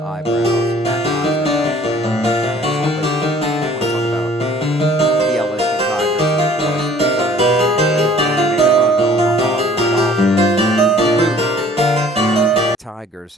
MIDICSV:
0, 0, Header, 1, 2, 480
1, 0, Start_track
1, 0, Key_signature, -3, "minor"
1, 0, Tempo, 794702
1, 158, Time_signature, 6, 3, 24, 8
1, 7701, End_track
2, 0, Start_track
2, 0, Title_t, "Harpsichord"
2, 0, Program_c, 0, 6
2, 0, Note_on_c, 0, 51, 71
2, 133, Note_off_c, 0, 51, 0
2, 154, Note_on_c, 0, 46, 59
2, 271, Note_on_c, 0, 67, 82
2, 421, Note_off_c, 0, 67, 0
2, 503, Note_off_c, 0, 46, 0
2, 514, Note_on_c, 0, 48, 55
2, 515, Note_on_c, 0, 65, 65
2, 631, Note_off_c, 0, 48, 0
2, 631, Note_on_c, 0, 50, 54
2, 632, Note_off_c, 0, 65, 0
2, 633, Note_on_c, 0, 67, 66
2, 749, Note_off_c, 0, 50, 0
2, 749, Note_on_c, 0, 51, 58
2, 782, Note_off_c, 0, 67, 0
2, 868, Note_off_c, 0, 51, 0
2, 877, Note_on_c, 0, 50, 64
2, 879, Note_on_c, 0, 62, 73
2, 992, Note_off_c, 0, 50, 0
2, 993, Note_on_c, 0, 48, 59
2, 1110, Note_off_c, 0, 48, 0
2, 1110, Note_on_c, 0, 46, 60
2, 1229, Note_off_c, 0, 46, 0
2, 1231, Note_on_c, 0, 45, 63
2, 1343, Note_off_c, 0, 62, 0
2, 1349, Note_off_c, 0, 45, 0
2, 1352, Note_on_c, 0, 46, 67
2, 1355, Note_on_c, 0, 65, 81
2, 1467, Note_on_c, 0, 48, 56
2, 1470, Note_off_c, 0, 46, 0
2, 1504, Note_off_c, 0, 65, 0
2, 1588, Note_off_c, 0, 48, 0
2, 1588, Note_on_c, 0, 50, 70
2, 1588, Note_on_c, 0, 66, 80
2, 1708, Note_off_c, 0, 50, 0
2, 1709, Note_on_c, 0, 51, 66
2, 1739, Note_off_c, 0, 66, 0
2, 1828, Note_off_c, 0, 51, 0
2, 1830, Note_on_c, 0, 50, 62
2, 1831, Note_on_c, 0, 67, 74
2, 1944, Note_on_c, 0, 51, 58
2, 1947, Note_off_c, 0, 50, 0
2, 1979, Note_off_c, 0, 67, 0
2, 2063, Note_on_c, 0, 50, 59
2, 2064, Note_off_c, 0, 51, 0
2, 2065, Note_on_c, 0, 69, 70
2, 2183, Note_off_c, 0, 50, 0
2, 2185, Note_on_c, 0, 48, 66
2, 2215, Note_off_c, 0, 69, 0
2, 2302, Note_on_c, 0, 46, 59
2, 2303, Note_off_c, 0, 48, 0
2, 2303, Note_on_c, 0, 70, 79
2, 2651, Note_off_c, 0, 46, 0
2, 2660, Note_on_c, 0, 48, 62
2, 2778, Note_off_c, 0, 48, 0
2, 2786, Note_on_c, 0, 50, 71
2, 2900, Note_on_c, 0, 51, 63
2, 2901, Note_off_c, 0, 50, 0
2, 2998, Note_off_c, 0, 70, 0
2, 3016, Note_on_c, 0, 48, 68
2, 3016, Note_on_c, 0, 63, 71
2, 3017, Note_off_c, 0, 51, 0
2, 3139, Note_on_c, 0, 72, 79
2, 3289, Note_off_c, 0, 72, 0
2, 3368, Note_off_c, 0, 63, 0
2, 3375, Note_on_c, 0, 70, 67
2, 3377, Note_on_c, 0, 65, 63
2, 3495, Note_off_c, 0, 70, 0
2, 3496, Note_off_c, 0, 65, 0
2, 3497, Note_on_c, 0, 67, 58
2, 3500, Note_on_c, 0, 72, 71
2, 3616, Note_off_c, 0, 67, 0
2, 3617, Note_on_c, 0, 68, 69
2, 3650, Note_off_c, 0, 72, 0
2, 3718, Note_off_c, 0, 48, 0
2, 3736, Note_on_c, 0, 67, 86
2, 3737, Note_off_c, 0, 68, 0
2, 3739, Note_on_c, 0, 51, 72
2, 3856, Note_on_c, 0, 65, 66
2, 3889, Note_off_c, 0, 51, 0
2, 3976, Note_off_c, 0, 65, 0
2, 3981, Note_on_c, 0, 50, 68
2, 3982, Note_on_c, 0, 63, 67
2, 4098, Note_on_c, 0, 62, 69
2, 4100, Note_off_c, 0, 63, 0
2, 4131, Note_off_c, 0, 50, 0
2, 4207, Note_off_c, 0, 67, 0
2, 4217, Note_off_c, 0, 62, 0
2, 4224, Note_on_c, 0, 70, 85
2, 4226, Note_on_c, 0, 63, 72
2, 4227, Note_on_c, 0, 48, 70
2, 4342, Note_off_c, 0, 63, 0
2, 4343, Note_on_c, 0, 65, 66
2, 4374, Note_off_c, 0, 70, 0
2, 4376, Note_off_c, 0, 48, 0
2, 4460, Note_off_c, 0, 65, 0
2, 4461, Note_on_c, 0, 47, 75
2, 4462, Note_on_c, 0, 67, 82
2, 4464, Note_on_c, 0, 71, 87
2, 4580, Note_off_c, 0, 67, 0
2, 4587, Note_on_c, 0, 68, 74
2, 4611, Note_off_c, 0, 47, 0
2, 4613, Note_off_c, 0, 71, 0
2, 4699, Note_on_c, 0, 51, 65
2, 4700, Note_on_c, 0, 72, 87
2, 4701, Note_on_c, 0, 67, 71
2, 4702, Note_off_c, 0, 68, 0
2, 4819, Note_off_c, 0, 67, 0
2, 4819, Note_on_c, 0, 68, 63
2, 4850, Note_off_c, 0, 51, 0
2, 4850, Note_off_c, 0, 72, 0
2, 4938, Note_off_c, 0, 68, 0
2, 4940, Note_on_c, 0, 50, 64
2, 4940, Note_on_c, 0, 74, 81
2, 4942, Note_on_c, 0, 67, 67
2, 5056, Note_on_c, 0, 65, 72
2, 5060, Note_off_c, 0, 67, 0
2, 5091, Note_off_c, 0, 50, 0
2, 5091, Note_off_c, 0, 74, 0
2, 5177, Note_off_c, 0, 65, 0
2, 5182, Note_on_c, 0, 63, 74
2, 5183, Note_on_c, 0, 75, 90
2, 5184, Note_on_c, 0, 48, 69
2, 5333, Note_off_c, 0, 48, 0
2, 5425, Note_on_c, 0, 46, 69
2, 5533, Note_off_c, 0, 63, 0
2, 5546, Note_on_c, 0, 65, 68
2, 5574, Note_off_c, 0, 46, 0
2, 5662, Note_off_c, 0, 65, 0
2, 5667, Note_on_c, 0, 48, 75
2, 5669, Note_on_c, 0, 67, 78
2, 5783, Note_off_c, 0, 67, 0
2, 5787, Note_on_c, 0, 68, 65
2, 5815, Note_off_c, 0, 48, 0
2, 5882, Note_off_c, 0, 75, 0
2, 5902, Note_off_c, 0, 68, 0
2, 5904, Note_on_c, 0, 67, 70
2, 5904, Note_on_c, 0, 70, 78
2, 5905, Note_on_c, 0, 46, 79
2, 6014, Note_off_c, 0, 67, 0
2, 6021, Note_on_c, 0, 67, 93
2, 6053, Note_off_c, 0, 46, 0
2, 6146, Note_on_c, 0, 43, 69
2, 6171, Note_off_c, 0, 67, 0
2, 6253, Note_off_c, 0, 70, 0
2, 6265, Note_on_c, 0, 72, 65
2, 6266, Note_on_c, 0, 65, 84
2, 6295, Note_off_c, 0, 43, 0
2, 6382, Note_off_c, 0, 65, 0
2, 6382, Note_off_c, 0, 72, 0
2, 6388, Note_on_c, 0, 45, 70
2, 6389, Note_on_c, 0, 67, 84
2, 6389, Note_on_c, 0, 74, 66
2, 6505, Note_off_c, 0, 74, 0
2, 6510, Note_on_c, 0, 75, 74
2, 6537, Note_off_c, 0, 45, 0
2, 6538, Note_off_c, 0, 67, 0
2, 6626, Note_off_c, 0, 75, 0
2, 6630, Note_on_c, 0, 46, 74
2, 6631, Note_on_c, 0, 62, 89
2, 6631, Note_on_c, 0, 74, 77
2, 6748, Note_off_c, 0, 74, 0
2, 6755, Note_on_c, 0, 72, 75
2, 6780, Note_off_c, 0, 46, 0
2, 6870, Note_off_c, 0, 72, 0
2, 6872, Note_on_c, 0, 70, 75
2, 6876, Note_on_c, 0, 48, 73
2, 6989, Note_off_c, 0, 70, 0
2, 6990, Note_on_c, 0, 69, 69
2, 7024, Note_off_c, 0, 48, 0
2, 7099, Note_off_c, 0, 62, 0
2, 7108, Note_off_c, 0, 69, 0
2, 7110, Note_on_c, 0, 50, 77
2, 7111, Note_on_c, 0, 70, 74
2, 7113, Note_on_c, 0, 65, 94
2, 7226, Note_on_c, 0, 72, 68
2, 7228, Note_off_c, 0, 70, 0
2, 7260, Note_off_c, 0, 50, 0
2, 7262, Note_off_c, 0, 65, 0
2, 7344, Note_on_c, 0, 74, 80
2, 7345, Note_off_c, 0, 72, 0
2, 7345, Note_on_c, 0, 45, 79
2, 7347, Note_on_c, 0, 66, 89
2, 7464, Note_on_c, 0, 75, 77
2, 7465, Note_off_c, 0, 74, 0
2, 7497, Note_off_c, 0, 45, 0
2, 7498, Note_off_c, 0, 66, 0
2, 7585, Note_off_c, 0, 75, 0
2, 7586, Note_on_c, 0, 46, 68
2, 7587, Note_on_c, 0, 67, 86
2, 7587, Note_on_c, 0, 74, 74
2, 7701, Note_off_c, 0, 46, 0
2, 7701, Note_off_c, 0, 67, 0
2, 7701, Note_off_c, 0, 74, 0
2, 7701, End_track
0, 0, End_of_file